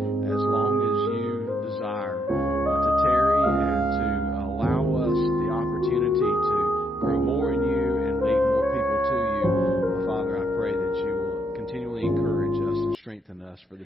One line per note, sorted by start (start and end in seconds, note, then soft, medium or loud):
0.00 2.24 G#2 soft
0.00 2.24 G#3 soft
0.00 2.25 C4 soft
0.00 2.24 D#4 soft
0.26 1.08 G#4 medium
1.06 1.50 A#4 medium
1.48 2.29 C5 medium
2.27 3.42 C#2 soft
2.27 3.42 G#3 soft
2.27 3.42 C#4 soft
2.27 3.42 F4 soft
2.27 2.68 C#5 medium
2.66 3.45 D#5 medium
3.43 4.60 C#2 soft
3.43 4.60 G#3 soft
3.43 4.60 C#4 soft
3.43 4.60 F4 soft
3.43 4.62 F5 medium
4.62 6.97 D#2 soft
4.62 6.97 G#3 soft
4.62 6.97 C4 soft
4.62 6.97 F#4 soft
5.02 5.83 F4 medium
5.81 6.23 F#4 medium
6.21 7.01 G#4 medium
7.02 9.40 C#2 soft
7.02 9.39 G#3 soft
7.02 9.39 C#4 soft
7.02 9.39 F4 soft
7.41 8.17 A#4 medium
8.21 8.63 C5 medium
8.61 9.43 C#5 medium
9.42 11.99 A#1 soft
9.42 11.99 F#3 soft
9.42 11.99 C#4 soft
9.42 11.99 F#4 soft
9.42 9.85 C5 medium
9.83 12.02 A#4 medium
12.02 12.95 G#1 soft
12.02 12.95 G#3 soft
12.02 12.95 C#4 soft
12.02 12.95 F4 medium
12.02 12.95 F4 soft